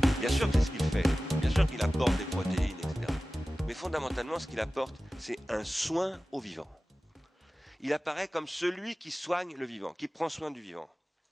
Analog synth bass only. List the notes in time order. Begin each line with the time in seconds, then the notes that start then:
0.03 G#1
0.29 C#2
0.42 C#2
0.54 D#2
0.79 D#2
0.92 A#1
1.05 D#2
1.30 D#2
1.43 D#2
1.56 D#2
1.81 D#2
1.94 D#2
2.07 F#2
2.32 F#2
2.45 F#2
2.58 D#2
2.83 D#2
2.96 A#1
3.08 D#2
3.34 D#2
3.47 D#2
3.59 D#2
3.85 D#2
3.97 D#2
4.10 A#1
4.35 D#2
4.48 D#2
4.61 C#2
4.86 C#2
4.99 G#1
5.12 C#2
5.37 C#2
5.50 C#2
5.63 C#2
5.88 C#2
6.01 C#2
6.13 F2
6.39 F2
6.52 F2
6.64 C#2
6.90 C#2
7.03 G#1
7.15 C#2
7.41 C#2
7.53 C#2
7.66 G#1
7.92 C#2
8.04 C#2
8.17 C#2
8.42 C#2
8.55 C#2